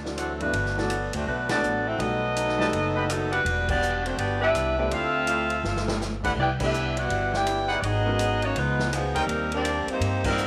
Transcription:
Already playing: upright bass D2
0.03 grand piano E3 A3 D4 F#4, snare
0.16 trombone section C3 F#3 A3, saxophone section F#3 C4 D4 A4, trumpet section F#4 C5 D5 F#5, cross-stick, hi-hat pedal, ride
0.40 grand piano G2 E3 A3 D4 E4, trombone section D3 F#3 B3, saxophone section A3 D4 F#4 B4, ride
0.53 upright bass G1, ride
0.66 snare
0.77 grand piano E3 A3 D4 F#4, trombone section F#3 B3 D4, saxophone section B3 F#4 A4 D5, snare
0.90 hi-hat pedal, ride
1.12 upright bass D2, saxophone section A3 D4 F#4 C5, trombone section C4, ride
1.25 upright bass B1, trombone section D3 F#3 B3, saxophone section A3 D4 F#4 B4
1.49 trombone section F#3 B3 D4, saxophone section B3 F#4 A4 D5, trumpet section G4 B4 F#5 A5, snare, ride
1.62 upright bass A1, hi-hat pedal
1.85 saxophone section C4 F#4 A4 E5, trombone section E4
1.97 upright bass B1, trombone section F#3 A3 D#4, grand piano G3 A3 D#4 F#4, saxophone section B3 F#4 A4 D#5, ride
2.37 hi-hat pedal, ride
2.49 snare
2.58 grand piano G3 A3 D#4 G4, trumpet section G4 B4 D#5 A5, snare
2.72 upright bass F#1, ride
2.95 trumpet section G4 B4 D#5 B5
3.09 trombone section D#3 F#3 A3, saxophone section F#3 B3 D#4 A4, cross-stick, hi-hat pedal, ride
3.31 trombone section D3 G3 B3, saxophone section G3 D4 F#4 B4, trumpet section E4 G4 D5 F#5, ride
3.45 upright bass E1, ride
3.69 trombone section G3 B3 D4, saxophone section B3 F#4 G4 D5, kick, crash
3.82 hi-hat pedal
4.04 saxophone section A3 D4 F#4 C5, trombone section C4, ride
4.17 upright bass G1, trombone section G3 B3 D4, saxophone section B3 F#4 G4 D5, ride
4.40 trombone section G3 B3 E4, saxophone section D4 G4 B4 E5, trumpet section E4 G4 D5 F#5
4.53 upright bass C2, cross-stick, hi-hat pedal, ride
4.77 trombone section G3 B3 E4, grand piano A3 D4 G4 C5, saxophone section D4 G4 B4 E5
4.90 upright bass D2, trombone section A3 C4 F4, saxophone section C4 A4 E5 F5, trumpet section E4 C5 D5 F5, ride
5.27 trumpet section E4 C5 D5 F5, hi-hat pedal, ride
5.50 ride
5.63 upright bass G1, snare
5.76 snare
5.87 grand piano A3 D4 G4 B4, snare
6.01 snare, hi-hat pedal
6.23 grand piano A3 D4 G4 B4, trumpet section E4 B4 D5 F#5, kick, crash
6.36 upright bass C2, trombone section B3 E4 G4
6.40 saxophone section E4 B4 D5 G5
6.60 trombone section G3 B3 E4, grand piano A3 D4 G4 B4, saxophone section D4 G4, kick, crash
6.64 saxophone section B4 E5
6.74 hi-hat pedal
6.97 trombone section G3 B3 F#4, saxophone section E4 B4 D5 F#5, ride
7.09 upright bass G1, ride
7.34 trombone section B3 E4 G4, saxophone section E4 B4 D5 G5, snare
7.47 cross-stick, hi-hat pedal, ride
7.68 trombone section G3 B3 F#4, trumpet section D#4 G#4 B4 F#5, saxophone section E4 B4 D5 F#5
7.80 upright bass G#1, trombone section F#3 B3 D#4, saxophone section D5, ride
7.85 saxophone section B3 F#4 G#4 D#5
8.06 grand piano G#3 C#4 F#4 A#4
8.19 hi-hat pedal, ride
8.42 saxophone section A#3 D#4 F#4 C#5, trombone section C#4, ride
8.55 upright bass C#2, trombone section F3 G#3 B3, saxophone section G#3 D#4 F4 B4, ride
8.79 snare
8.92 trombone section B2 F3 G#3, saxophone section F3 B3 D#4 G#4, cross-stick, hi-hat pedal, ride
9.14 upright bass D2, trombone section C3 G3 A#3, saxophone section G3 C4 D#4 A#4, trumpet section D#4 A#4 C5 G5, ride
9.27 upright bass D#2, ride
9.52 trombone section G3 A#3 D4, saxophone section C4 G4 A#4 D5, ride
9.65 hi-hat pedal, ride
9.87 trombone section C3 G3 C4, muted upright bass stroke, ride
9.91 saxophone section A#3 D#4 G4 C5
10.00 upright bass G2, ride
10.24 trombone section C3 G3 A#3, grand piano G3 C4 F4 A#4, saxophone section G3 C4 D#4 A#4, kick, crash
10.38 hi-hat pedal

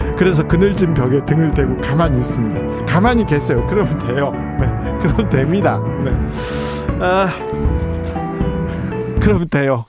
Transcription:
0.00 picked electric bass D2, clean electric guitar D2 D3 F#3 B3 E4 A4, overdriven electric guitar D3 F#3 A3 D4, kick
0.12 picked electric bass D2
0.25 picked electric bass D2, overdriven electric guitar D3 F#3 A3 D4, clean electric guitar B3, closed hi-hat
0.50 overdriven electric guitar D3 F#3 A3 D4, clean electric guitar D3 B4, kick, closed hi-hat
0.75 overdriven electric guitar D3 F#3 A3 D4, clean electric guitar E4 D5, snare, closed hi-hat
0.89 picked electric bass A1
1.01 clean electric guitar A2 F#3, closed hi-hat
1.26 picked electric bass F#2, overdriven electric guitar D3 F#3 A3 D4, clean electric guitar B3 F#4, closed hi-hat
1.52 clean electric guitar D2 F#3, overdriven electric guitar D3 F#3 A3 D4, kick, closed hi-hat
1.66 picked electric bass F#2
1.78 overdriven electric guitar D3 F#3 A3 D4, clean electric guitar B3 B4, closed hi-hat
2.04 clean electric guitar D3 D5, overdriven electric guitar D3 F#3 A3 D4, kick, closed hi-hat
2.17 picked electric bass D3
2.29 overdriven electric guitar D3 F#3 A3 D4, clean electric guitar E4, snare, closed hi-hat
2.55 picked electric bass D2, clean electric guitar A2 F#3 B4, closed hi-hat
2.80 picked electric bass A1, overdriven electric guitar D3 F#3 A3 D4, clean electric guitar B3, closed hi-hat
3.06 picked electric bass B1, overdriven electric guitar B2 F#3 B3 D4, clean electric guitar B2 A3 A4, kick, closed hi-hat
3.19 picked electric bass B1
3.31 picked electric bass B1, overdriven electric guitar B2 F#3 B3 D4, closed hi-hat
3.57 overdriven electric guitar B2 F#3 B3 D4, clean electric guitar D3 B4, kick, closed hi-hat
3.83 overdriven electric guitar B2 F#3 B3 D4, clean electric guitar E4 D5, snare, closed hi-hat
3.95 picked electric bass F#2
4.08 clean electric guitar F#2 A3, closed hi-hat
4.33 picked electric bass D2, overdriven electric guitar B2 F#3 B3 D4, clean electric guitar C#4 F#4, closed hi-hat
4.59 picked electric bass A1, clean electric guitar A2 F#3, overdriven electric guitar E3 G3 C#4 E4, kick, closed hi-hat
4.71 picked electric bass C#2
4.84 overdriven electric guitar E3 G3 C#4 E4, clean electric guitar C#4 B4, closed hi-hat
5.09 overdriven electric guitar E3 G3 C#4 E4, clean electric guitar E3 C#5, kick, closed hi-hat
5.22 picked electric bass A2
5.34 overdriven electric guitar E3 G3 C#4 E4, snare, closed hi-hat
5.61 picked electric bass A1, clean electric guitar E2 F#3 B4, closed hi-hat
5.85 picked electric bass E2, overdriven electric guitar E3 G3 C#4 E4, clean electric guitar C#4, high tom
6.00 snare
6.10 picked electric bass D2, overdriven electric guitar D3 A3 D4, kick, crash
6.14 overdriven electric guitar F#4
6.37 clean electric guitar B4, ride
6.50 picked electric bass D2
6.63 ride
6.88 picked electric bass D3, clean electric guitar C#5, kick, snare, ride
7.12 overdriven electric guitar D3 A3 D4 F#4, ride
7.39 clean electric guitar A4, ride
7.52 picked electric bass D2
7.64 picked electric bass E2, overdriven electric guitar E3 G3 B3 E4, clean electric guitar B4, kick, ride
7.77 picked electric bass E2
7.90 ride
8.15 picked electric bass E3, clean electric guitar G4, ride
8.39 clean electric guitar B4, kick, snare, ride
8.54 picked electric bass E2
8.65 overdriven electric guitar E3 G3 B3 E4, ride
8.79 picked electric bass B1
8.92 clean electric guitar A4, ride
9.17 picked electric bass A1, overdriven electric guitar A2 E3 A3 C4 E4, kick, ride

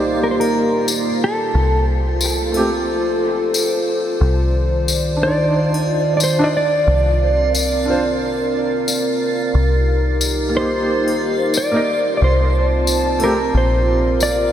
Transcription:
Already playing: fingered electric bass C2, felt piano A#3 D#4 G4, analog synth pad A#3 D#4 G4, synth texture F4, clean electric guitar C5
0.23 clean electric guitar A#4
0.31 clean electric guitar C5
0.40 clean electric guitar A#4, triangle
0.88 tambourine
1.24 clean electric guitar A4
1.54 fingered electric bass C2, analog synth pad F4 A4 C5
2.21 tambourine
2.52 felt piano A3 C4, triangle
2.57 felt piano G4
3.54 tambourine
4.21 fingered electric bass C2, analog synth pad D#3 D5
4.88 tambourine
5.17 felt piano D4
5.22 felt piano D#4, clean electric guitar D5
5.27 felt piano C5
5.74 triangle
6.17 clean electric guitar D5, tambourine
6.23 clean electric guitar C5
6.39 felt piano D4 D#4
6.44 felt piano D5
6.57 clean electric guitar D5
6.87 fingered electric bass C2, analog synth pad C4 A#4
7.55 tambourine
7.85 felt piano D4 F4
7.90 felt piano C5
8.88 tambourine
9.55 fingered electric bass C2, analog synth pad D#4 G4
10.21 tambourine
10.49 felt piano A#3
10.54 felt piano D#4, clean electric guitar C5
10.59 felt piano G4
11.08 triangle
11.54 clean electric guitar D5, tambourine
11.71 felt piano A#3 D#4
11.76 felt piano A#4
12.17 analog synth pad C4 F4 A5, clean electric guitar D5
12.22 fingered electric bass C2, clean electric guitar C5
12.87 tambourine
13.19 felt piano A3 C4, triangle
13.24 felt piano G4, clean electric guitar A#4
13.54 fingered electric bass A#1, analog synth pad F4 A#4, clean electric guitar C5
14.20 clean electric guitar D5, tambourine

